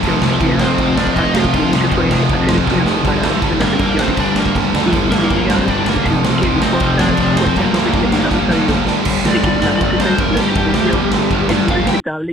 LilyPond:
<<
  \new Staff \with { instrumentName = "Lead electric guitar" } { \time 4/4 \key g \minor \tempo 4 = 160 r4. <c' c''>4 <d' d''>8 <ees' ees''>8 <f' f''>8~ | <f' f''>8 r2. r8 | r4. <bes bes'>4 <c' c''>8 <d' d''>8 <bes bes'>8 | r4. <bes bes'>4 <c' c''>8 <d' d''>8 <bes bes'>8 |
r4. <c' c''>4 <d' d''>4 <c' c''>8 | <bes bes'>2.~ <bes bes'>8 r8 | r8 d''2 c''8 bes'8 g'8~ | g'2~ g'8 r8 f''8 g''8 | }
  \new Staff \with { instrumentName = "Overdriven electric guitar" } { \clef bass \time 4/4 \key g \minor <f, c f>8 <f, c f>8 <f, c f>8 <f, c f>8 <f, c f>8 <f, c f>8 <f, c f>8 <f, c f>8 | <f, c f>8 <f, c f>8 <f, c f>8 <f, c f>8 <f, c f>8 <f, c f>8 <f, c f>8 <f, c f>8 | <g, d g>8 <g, d g>8 <g, d g>8 <g, d g>8 <g, d g>8 <g, d g>8 <g, d g>8 <g, d g>8 | <g, d g>8 <g, d g>8 <g, d g>8 <g, d g>8 <g, d g>8 <g, d g>8 <g, d g>8 <g, d g>8 |
<f, c f>8 <f, c f>8 <f, c f>8 <f, c f>8 <f, c f>8 <f, c f>8 <f, c f>8 <f, c f>8 | <g, d g>8 <g, d g>8 <g, d g>8 <g, d g>8 <g, d g>8 <g, d g>8 <g, d g>8 <g, d g>8 | <g, d g>8 <g, d g>8 <g, d g>8 <g, d g>8 <g, d g>8 <g, d g>8 <g, d g>8 <g, d g>8 | <g, d g>8 <g, d g>8 <g, d g>8 <g, d g>8 <g, d g>8 <g, d g>8 <g, d g>8 <g, d g>8 | }
  \new Staff \with { instrumentName = "Overdriven electric guitar" } { \clef bass \time 4/4 \key g \minor <f, c f>8 <f, c f>8 <f, c f>8 <f, c f>8 <f, c f>8 <f, c f>8 <f, c f>8 <f, c f>8 | <f, c f>8 <f, c f>8 <f, c f>8 <f, c f>8 <f, c f>8 <f, c f>8 <f, c f>8 <f, c f>8 | <g, d g>8 <g, d g>8 <g, d g>8 <g, d g>8 <g, d g>8 <g, d g>8 <g, d g>8 <g, d g>8 | <g, d g>8 <g, d g>8 <g, d g>8 <g, d g>8 <g, d g>8 <g, d g>8 <g, d g>8 <g, d g>8 |
<f, c f>8 <f, c f>8 <f, c f>8 <f, c f>8 <f, c f>8 <f, c f>8 <f, c f>8 <f, c f>8 | <g, d g>8 <g, d g>8 <g, d g>8 <g, d g>8 <g, d g>8 <g, d g>8 <g, d g>8 <g, d g>8 | <g, d g>8 <g, d g>8 <g, d g>8 <g, d g>8 <g, d g>8 <g, d g>8 <g, d g>8 <g, d g>8 | <g, d g>8 <g, d g>8 <g, d g>8 <g, d g>8 <g, d g>8 <g, d g>8 <g, d g>8 <g, d g>8 | }
  \new Staff \with { instrumentName = "Picked electric bass" } { \clef bass \time 4/4 \key g \minor f,,8 c,8 f,,8 f,,8 f,,8 f,8 f,,4 | f,,8 c,8 f,,8 f,,8 f,,8 f,8 f,,4 | g,,8 d,8 g,,8 g,,8 g,,8 g,8 g,,4 | g,,8 d,8 g,,8 g,,8 g,,8 g,8 g,,4 |
f,,8 c,8 f,,8 f,,8 f,,8 f,8 f,,4 | g,,8 d,8 g,,8 g,,8 g,,8 g,8 g,,4 | g,,8 d,8 g,,8 g,,8 g,,8 g,8 g,,4 | g,,8 d,8 g,,8 g,,8 g,,8 g,8 g,,4 | }
  \new DrumStaff \with { instrumentName = "Drums" } \drummode { \time 4/4 <cymc bd>8 sn8 <cymc bd>8 sn8 <cymc bd>8 sn16 bd16 <cymc bd>8 sn16 bd16 | <cymc bd>8 sn8 <cymc bd>8 sn8 <cymc bd>8 sn16 bd16 <bd sn>8 sn8 | <cymc bd>8 sn8 <cymc bd>8 sn8 <cymc bd>8 sn16 bd16 <cymc bd>8 sn16 bd16 | <cymc bd>8 sn8 <cymc bd>8 sn8 <cymc bd>8 sn16 bd16 <cymc bd>8 sn16 bd16 |
<cymc bd>8 sn8 <cymc bd>8 sn8 <cymc bd>8 sn16 bd16 <cymc bd>8 sn16 bd16 | <cymc bd>8 sn8 <cymc bd>8 sn8 <bd sn>8 sn8 <bd sn>8 sn8 | <cymc bd>8 sn8 <bd cymr>8 sn8 <bd cymr>8 sn8 <bd cymr>8 sn8 | <bd cymr>8 sn8 <bd cymr>8 sn8 <bd cymr>8 sn8 <bd cymr>8 sn8 | }
>>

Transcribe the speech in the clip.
teología, parte de lo que hice fue hacer estudios comparados entre las religiones y, he llegado a la conclusión de que no importa cuál sea el nombre que le pongamos a Dios, desde que tengamos esa vinculación con Dios, eso es respetable